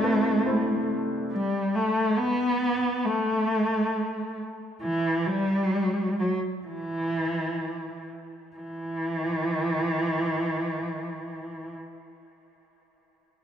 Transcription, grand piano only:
Already playing: C2 C3 A3 C4 E4 C5 D5
0.02 A3 C4 E4 B4
0.45 A3 C4 E4 C5

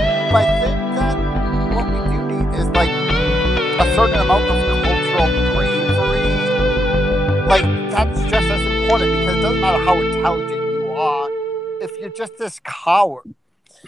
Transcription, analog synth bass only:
0.31 G2
0.48 G1
0.66 G1
1.01 G1
1.18 G1
1.35 G1
1.53 G1
1.70 G1
1.88 G1
2.05 G1
2.40 G1
2.58 G1
2.75 B1
3.10 F#1
3.27 A1
3.45 B1
3.79 B1
3.97 B1
4.15 A1
4.32 B1
4.49 B1
4.67 B1
4.84 B1
5.19 B1
5.37 B1
5.54 G1
5.89 G2
6.06 D1
6.24 G1
6.59 G1
6.76 G1
6.93 G1
7.11 G1
7.28 G2
7.46 G1
7.63 G2
7.98 D2
8.16 G1
8.33 A1

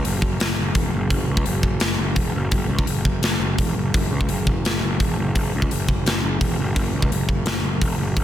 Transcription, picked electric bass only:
0.05 F#1
0.41 F#1
0.59 F#1
0.75 E1
0.94 F#1
1.11 F#1
1.28 C#2
1.46 F#1
1.81 F#1
1.99 F#1
2.17 E1
2.35 F#1
2.53 F#1
2.68 C#2
2.87 F#1
3.22 F#1
3.40 F#1
3.58 E1
3.76 F#1
3.94 F#1
4.12 C#2
4.29 F#1
4.65 F#1
4.83 F#1
5.01 E1
5.19 F#1
5.36 F#1
5.55 C#2
5.73 F#1
6.06 F#1
6.23 F#1
6.41 E1
6.59 F#1
6.76 F#1
6.94 C#2
7.12 F#1
7.47 F#1
7.63 F#1
7.82 E1
7.98 F#1
8.17 F#1

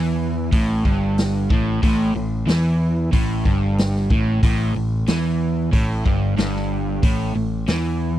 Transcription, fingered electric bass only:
Already playing: E2
0.52 A1
0.85 G1
1.50 A1
1.83 A1
2.15 A1
2.48 E2
3.13 A1
3.45 G1
4.10 A1
4.43 A1
4.76 A1
5.08 E2
5.73 A1
6.06 G1
6.38 G1
7.03 A1
7.36 A1
7.68 E2

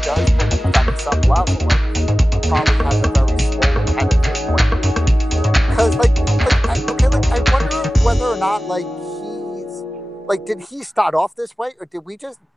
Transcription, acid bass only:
0.16 F2
0.27 D#2
0.40 G#2
0.51 D#2
0.64 F#2
0.75 D#2
0.88 F#3
1.12 D#2
1.23 G#2
1.36 D#2
1.47 F#2
1.60 D#2
1.71 F#3
1.95 D#2
2.08 G#2
2.19 D#2
2.32 F#2
2.43 D#2
2.56 F#3
2.80 D#2
2.91 G#2
3.04 D#2
3.15 F#2
3.28 D#2
3.39 F#3
3.63 D#2
3.76 G#2
3.87 D#2
4.00 F#2
4.11 D#2
4.24 F#3
4.48 D#2
4.59 G#2
4.72 D#2
4.83 F#2
4.96 D#2
5.07 F#3
5.31 D#2
5.44 G#2
5.55 D#2
5.68 F#2
5.79 D#2
5.92 F#3
6.16 D#2
6.27 G#2
6.40 D#2
6.51 F#2
6.64 D#2
6.75 F#3
6.99 D#2
7.12 G#2
7.23 D#2
7.36 C#2
7.47 D#2
7.60 D#3
7.84 D#3
7.95 F2

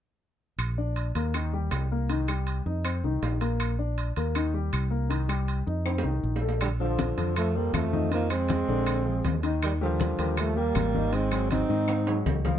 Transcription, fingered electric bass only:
0.58 A#1
1.15 D#2
1.71 C2
2.66 F2
3.04 C2
3.22 A#1
4.17 D#2
4.73 C2
5.67 F2
6.04 C2
6.23 A#1
7.17 F2
7.74 F2
8.68 A#1
9.24 D#2
10.19 D#2
10.75 G#1
11.69 G#2
12.26 C#2

